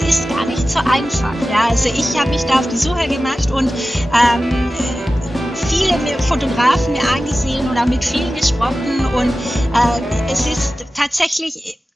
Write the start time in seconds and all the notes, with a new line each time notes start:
Already playing: E4
0.01 E2 E3 A3 C#4 E4 C#5 E5 A5, kick, snare
0.18 A3 C#4 E4 C#5 E5 F#5, snare
0.29 A2 E3 A3 C#4 E4 C#5 E5 A5, snare, hi-hat pedal
0.46 A3 C#4 E4 C#5 E5 A5, muted upright bass stroke, snare
0.57 A1 A2 E3 A3 C#4 E4, kick, snare
0.74 A3 C#4 E4, snare
0.81 A2 E3, snare
0.85 A3 C#4 E4 G4, snare, hi-hat pedal
1.03 A3 C#4 E4, muted upright bass stroke, snare
1.13 E2 E3 A3 C#4 E4 G4, kick, snare
1.31 A3 C#4 E4, snare
1.37 snare
1.41 A2 E3 A3 C4 C#4 E4, snare, hi-hat pedal
1.59 A3 C#4 E4, muted upright bass stroke, snare
1.69 A1 A2 E3 A3 C4 C#4 E4, kick, snare
1.86 A3 C#4 E4, snare
1.97 A2 E3 G3 A3 C#4 E4, snare, hi-hat pedal
2.15 E3 A3 C#4 E4, muted upright bass stroke, snare
2.25 E2 E3 A3 C#4 E4, kick, snare
2.44 A3 C#4 E4, snare
2.49 snare
2.54 A2 E3 A3 C#4 E4, snare, hi-hat pedal
2.72 A3 C#4 E4, muted upright bass stroke, snare
2.82 D2 D3 A3 D4 F#4, kick, snare
3.00 A3 D4 F#4, snare
3.05 snare
3.10 D3 A3 D4 F#4, snare, hi-hat pedal
3.28 A3 D4 F#4, muted upright bass stroke, snare
3.38 A1 D3 A3 D4 F#4, kick, snare
3.56 A3 D4 F#4, snare
3.66 D3 A3 D4 F#4, snare, hi-hat pedal
3.84 A3 D4 F#4, muted upright bass stroke, snare
3.95 E2 B2 E3 G#3 D4 E4, kick, snare
4.13 E3 G#3 D4 E4, muted upright bass stroke, snare
4.23 D2 E2 B2 E3 G#3 D4 E4 G4, snare, hi-hat pedal
4.40 E3 G#3 D4 E4, muted upright bass stroke, snare
4.50 C#2 E3 G#3 D4 E4 G4, kick, snare
4.67 E3 G#3 D4 E4, snare
4.78 B1 E2 B2 E3 G#3 C4 D4 E4, snare, hi-hat pedal
4.95 E3 G3 G#3 D4 E4, snare
5.05 A1 A2 E3 A3 C#4 E4 C#5 E5 A5, kick, snare
5.24 A3 C#4 E4 C#5 E5 G#5, snare
5.30 snare
5.34 A2 E3 A3 C#4 E4 G4 C#5 E5 B5, snare, hi-hat pedal
5.52 A3 C#4 E4 C#5 E5 A5, muted upright bass stroke, snare
5.61 E1 E3 A3 C#4 E4 G4 C#5 E5 A5, kick, snare
5.80 A3 C#4 E4 C#5 E5 A5, snare
5.90 A2 E3 A3 C4 C#4 E4 C#5 E5 A5, snare, hi-hat pedal
6.08 A3 C#4 E4 C#5 E5 A5, muted upright bass stroke, snare
6.18 A1 A2 E3 A3 C4 C#4 E4 C#5 E5 A5, kick, snare
6.36 A3 C#4 E4 C#5 E5 A5, snare
6.42 snare
6.46 A2 E3 G3 A3 C#4 E4 C#5 E5 A5, snare, hi-hat pedal
6.64 E3 A3 C#4 E4 C#5 E5 A5, muted upright bass stroke, snare
6.75 G#1 E3 A3 C#4 E4 C#5 E5 A5, kick, snare
6.93 A3 C#4 E4 C#5 E5 G#5, muted upright bass stroke, snare
6.98 snare
7.03 F#1 A2 E3 A3 C#4 E4 C#5 E5 A5, snare, hi-hat pedal
7.20 A3 C#4 E4 C#5 E5 A5, muted upright bass stroke, snare
7.30 E1 E2 B2 E3 G#3 D4 E4 B4 E5 G#5, kick, snare
7.49 E3 G#3 D4 E4 B4 E5 G#5, snare
7.54 snare
7.59 E2 B2 E3 G#3 D4 E4 B4 E5 G#5, snare, hi-hat pedal
7.77 E3 G#3 D4 E4 B4 E5 G#5, muted upright bass stroke, snare
7.87 C#2 E3 G#3 D4 E4 B4 E5 G#5, kick, snare
8.04 E3 G#3 D4 E4 B4 E5 G#5, muted upright bass stroke, snare
8.10 snare
8.15 B1 E2 B2 E3 G#3 D4 E4 B4 E5 G#5, snare, hi-hat pedal
8.32 E3 G#3 D4 E4 B4 E5 G#5, muted upright bass stroke, snare
8.42 A1 A2 E3 A3 C#4 E4 C#5 E5 A5, kick, snare
8.60 A3 C4 C#4 E4 C#5 E5 A5, snare
8.66 snare
8.71 A2 E3 A3 C#4 E4 C#5 E5 A5, snare, hi-hat pedal
8.88 A3 C#4 E4 C#5 E5 A5, muted upright bass stroke, snare
8.98 E1 E3 A3 C#4 E4 G4 C#5 E5 G#5, kick, snare
9.16 A3 C#4 E4 C#5 E5 A5, snare
9.23 A2, snare
9.27 E3 A3 C#4 E4 C#5 E5 A5, snare, hi-hat pedal
9.44 A3 C#4 E4 C#5 E5 A5, muted upright bass stroke, snare
9.54 A1 A2 E3 A3 C#4 E4 C#5 E5 A5, kick, snare
9.72 A3 C#4 E4 C#5 E5 A5, snare
9.82 E3 A3 C#4 E4 C#5 E5 A5, kick, snare, hi-hat pedal
10.01 A3 C#4 E4 C#5 E5 A5, muted upright bass stroke, snare
10.11 E2 A2 E3 A3 C#4 E4 C#5 E5 A5, kick, snare
10.28 F#3 A3 C#4 E4 C#5 E5 F#5, snare
10.38 E3 A3 B3 C#4 E4 C#5 E5 A5, kick, snare, hi-hat pedal
10.56 A1 A2 E3 A3 C#4 E4 C#5 E5 A5, kick, crash